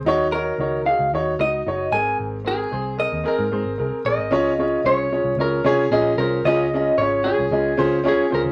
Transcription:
<<
  \new Staff \with { instrumentName = "Clean electric guitar" } { \time 4/4 \key des \major \tempo 4 = 113 r8 bes'4 f''8 r8 ees''4 aes''8 | r8 aes'4 ees''8 bes'4. ees''8~ | ees''4 des''4 bes'8 aes'8 aes'8 bes'8 | ees''4 des''8 aes'4. aes'8 bes'8 | }
  \new Staff \with { instrumentName = "Upright piano" } { \time 4/4 \key des \major <ees' ges' des''>8 <ees' ges' des''>8 <ees' ges' des''>8 <ees' ges' aes'>8 <ees' ges' des''>8 <ees' ges' ees''>8 <ees' ges' des''>8 <c' aes' bes'>8~ | <c' aes' bes'>8 <c' aes' bes'>8 <c' aes' c''>8 <c' aes' bes'>8 <c' aes' bes'>8 <c' aes' c''>8 <c' aes' bes'>8 <c' aes' bes'>8 | <des' f' aes' des''>8 <des' f' aes' des''>8 <des' f' aes' des''>8 <des' f' aes' des''>8 <des' f' aes' des''>8 <des' f' aes' des''>8 <des' f' aes' ees''>8 <des' f' aes' c''>8 | <des' f' aes' ees''>8 <des' f' aes' ees''>8 <des' f' aes' des''>8 <des' f' aes' des''>8 <des' f' aes' ees''>8 <des' f' aes' c''>8 <des' f' aes' des''>8 <des' f' aes' c''>8 | }
  \new Staff \with { instrumentName = "Upright piano" } { \clef bass \time 4/4 \key des \major ees4. r2 aes,8~ | aes,4 r2. | des4. r2 r8 | des4. r2 r8 | }
  \new Staff \with { instrumentName = "Picked electric bass" } { \clef bass \time 4/4 \key des \major ees,4 des,8. des,16 ees,8 des,8 ges,,8 aes,,8 | aes,,4 c,8. ees,16 r16 aes,16 aes,16 aes,,16 c,16 r16 bes,,16 aes,,16 | des,4 c,8. c,16 des,8 c,8 bes,,8 c,8 | des,4 aes,,8. c,16 des,8 des,8. r16 des,16 des,16 | }
>>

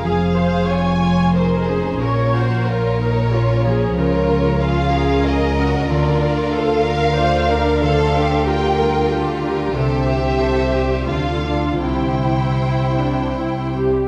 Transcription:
<<
  \new Staff \with { instrumentName = "Violin section" } { \time 3/4 \key bes \minor \tempo 4 = 92 f''4 aes''4 c''4 | bes'4 des''2 | des''4 f''4 ees''4 | \key c \mixolydian d''4 f''2 |
f''4 g''4 r4 | e''2 f''4 | g''2~ g''8 r8 | }
  \new Staff \with { instrumentName = "Viola section" } { \time 3/4 \key bes \minor aes'8 c''8 des''4 bes'8 aes'8 | des''8 c''8 bes'4 f'8 aes'8 | bes'4 f'8 aes'8 bes'4 | \key c \mixolydian bes'4 a'8 bes'8 c''8 bes'8 |
a'4 g'8 bes'8 g'4 | a'8 g'4. f'4 | e'4 e'8 d'8 e'8 g'8 | }
  \new Staff \with { instrumentName = "Violin section" } { \time 3/4 \key bes \minor << { aes'2 aes'4 | des''4 bes'2 | bes'4 aes'8 bes'4.~ | \key c \mixolydian bes'4 c''8 bes'8 d''4 |
c''4 bes'4 a'8 bes'8 | c''4 c''4 a'4 | c''2~ c''8 r8 | } \\ { aes'8 aes'8 f'8 f'8 ees'4 | des'8 ges'8 f'8 ees'8 des'4 | f'4 f'4 aes'8 ges'8 | f'2 f'8 bes'8 |
a'8 g'8 f'8 f'4. | g'8 g'8 a'8 g'8 f'8 d'8 | e'2~ e'8 r8 | } >> }
  \new Staff \with { instrumentName = "Harp" } { \time 3/4 \key bes \minor <f aes des' f' aes'>8 aes'8 des''8 f'8 aes'8 des'8 | bes,8 f'8 bes'8 bes8 f'8 f8 | des8 f'8 bes'8 bes8 f'8 des'8 | \key c \mixolydian d8 f'8 bes'8 bes8 f'8 d'8 |
d8 g'8 bes'8 g8 g'8 d'8 | c8 g'8 c''8 g8 d8 <d' a'>8 | c8 e'8 c''8 c'8 e'8 g8 | }
  \new Staff \with { instrumentName = "Cello section" } { \clef bass \time 3/4 \key bes \minor f,2. | bes,2. | des2. | \key c \mixolydian d2.~ |
d2. | c2 d4 | c2~ c8 r8 | }
  \new Staff \with { instrumentName = "Double bass section" } { \clef bass \time 3/4 \key bes \minor f,,2. | bes,,2. | des,2. | \key c \mixolydian d,2.~ |
d,2. | c,2 d,4 | c,2~ c,8 r8 | }
>>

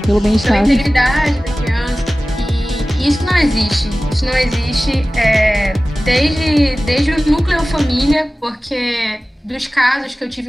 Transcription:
<<
  \new Staff \with { instrumentName = "Synth drone" } { \time 4/4 \key c \lydian \tempo 4 = 147 <e e'>1~ | <e e'>1 | a'1~ | a'1 |
e'1 | }
  \new Staff \with { instrumentName = "Synth arpeggio sound" } { \clef bass \time 4/4 \key c \lydian e16 e16 b16 d16 e16 e16 e16 e16 b16 d16 e16 e16 e16 e16 b16 d16 | e16 e16 e16 e16 b16 d16 e16 e16 e16 e16 b16 d16 e16 e16 e16 e16 | b16 d16 e16 e16 e16 e16 b16 d16 e16 e16 e16 e16 b16 d16 e16 e16 | e16 e16 b16 d16 e16 e16 e16 e16 b16 d16 g16 e16 fis16 d16 r16 b16 |
e16 e16 e16 d16 e16 e16 e16 e16 e16 d16 e16 e16 e16 e16 e16 d16 | }
  \new Staff \with { instrumentName = "Analog synth bass" } { \clef bass \time 4/4 \key c \lydian r16 e,,16 e,,16 e,16 r16 e,,16 e,,16 e,,16 r16 e,,16 e,,16 e,,16 r16 e,16 fis,,16 fis,,16 | r16 e,,16 e,,16 e,,16 r16 e,,16 fis,,16 e,,16 r16 e,,16 e,,16 e,,16 r16 e,16 e,16 e,16 | r16 e,,16 e,,16 e,16 r16 e,,16 e,,16 e,,16 r16 e,,16 e,,16 e,,16 r16 e,16 fis,,16 fis,,16 | r16 e,,16 e,,16 e,,16 r16 e,,16 fis,,16 e,,16 r16 e,,16 e,,16 e,,16 r16 e,16 e,16 e,16 |
r16 e,,16 e,,16 e,16 r16 e,,16 e,,16 e,,16 r16 e,,16 e,,16 e,,16 r16 e,16 fis,,16 fis,,16 | }
  \new DrumStaff \with { instrumentName = "Drums" } \drummode { \time 4/4 <cymc hh bd>8 hho16 hh16 <hc hh bd>8 hho16 hh16 <hh bd>8 hho16 hh16 <hc hh bd>16 hh16 hho16 hh16 | <hh bd>8 hho16 <hc hh>16 <hc hh bd>8 hho16 hh16 <hh bd>8 hho16 hh16 <hc hh bd>16 hh16 hho16 hh16 | <hh bd>8 hho16 hh16 <hc hh bd>8 hho16 hh16 <hh bd>8 hho16 hh16 <hc hh bd>16 hh16 hho16 hh16 | <hh bd>16 hh16 hho16 <hc hh>16 <hc hh bd>8 hho16 hh16 <hh bd>8 hho16 hh16 <hc hh bd>16 hh16 hho16 hh16 |
<hh bd>8 hho16 hh16 <hc hh bd>8 hho16 hh16 <hh bd>8 hho16 hh16 <hc hh bd>16 hh16 hho16 hh16 | }
>>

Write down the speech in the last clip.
pelo bem-estar. Pela integridade da criança. E isso não existe. Isso não existe é, desde, desde o núcleo família, porque dos casos que eu tive